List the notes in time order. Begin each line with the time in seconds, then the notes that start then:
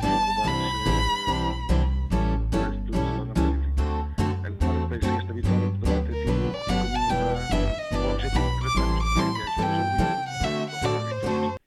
0.02 G1 E3 G3 B3 D4 E4 G4 B4 A5
0.43 C2 C3 D3 E3 G3 C4 D4 E4 G4 C5
0.48 B5
0.85 A1 C3 D3 E3 G3 C4 D4 E4 G4 C5
1.12 muted upright bass stroke
1.27 B1 C3 D3 E3 G3 C4 D4 E4 G4 C5
1.69 C2 C3 D3 E3 G3 C4 D4 E4 G4 C5
2.10 A1 E3 G3 C#4 E4 A4
2.52 G1 E3 G3 C#4 E4 A4
2.95 B1 E3 G3 C#4 E4 A4
3.36 C#2 E3 G3 C#4 E4 A4
3.77 D2 D3 A3 C4 F#4 A4
4.18 F#2 D3 A3 C4 F#4 A4
4.60 E2 D3 A3 C4 F#4 A4
5.01 F#2 D3 A3 C4 F#4 A4
5.43 G2 D3 F#3 B3 D4 G4
5.84 D2 D3 F#3 B3 D4 G4
6.12 A#4
6.25 B1 D3 F#3 B3 D4 G4 B4
6.52 D5, muted upright bass stroke
6.67 G1 D3 F#3 B3 D4 G4 F#5
6.96 A5
7.08 E1 E3 G3 B3 D4 E4 G4 B4 G5
7.37 F#5
7.49 F#1 E3 G3 B3 D4 E4 G4 B4 E5
7.76 D#5, muted upright bass stroke
7.91 G1 E3 G3 B3 D4 E4 G4 B4
7.95 D5
8.21 F#5
8.33 B1 E3 G3 B3 D4 E4 G4 B4 B5
8.64 D6
8.75 A1 E3 G3 C4 E4 A4 C6
9.03 D6
9.15 A2 E3 G3 C4 E4 A4
9.20 C6
9.36 B5
9.43 muted upright bass stroke
9.47 A5
9.57 G2 E3 G3 C4 E4 A4
9.62 G5
9.98 C3 E3 G3 C4 E4 A4
10.29 F#5
10.40 D3 A3 C4 F#4 A4 E5
10.71 F#5
10.81 A2 D3 A3 C4 F#4 A4
10.85 D5
11.11 C5
11.23 F#2 D3 A3 C4 F#4 A4